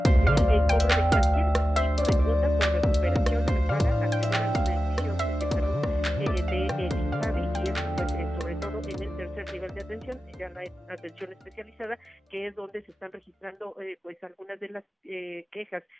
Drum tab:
HH |x--------x--------x--x--------x--x--------x-----|x-----x-x-x-------------x--------x--------x-----|x--------x--------x--x--------x--x--------x-----|x-----x--x--------------x--------x--------x-----|
CP |------------------------x-----------------------|------------------------x-----------------------|------------------------x-----------------------|------------------------x-----------------------|
SD |------------------------------------------r-----|------------------------------------------r-----|------------------------------------------r-----|------------------r-----------------------r-----|
BD |o--------o--------------------o-----------------|---------o--------------------o--------o--------|o--------o--------------------o-----------------|---------o--------o-----------o-----------------|

HH |x--------x--------x--x--------x--x--------x-----|x-----x-x-x-------------x--------x--------x-----|x--------x--------x--x--------x--x--------x-----|x-----x--x--------------x--------x--------x-----|
CP |------------------------x-----------------------|------------------------x-----------------------|------------------------x-----------------------|------------------------x-----------------------|
SD |------------------------------------------r-----|------------------------------------------r-----|------------------------------------------r-----|------------------r-----------------------r-----|
BD |o--------o--------------------o-----------------|---------o--------------------o--------o--------|o--------o--------------------o-----------------|---------o--------o-----------o-----------------|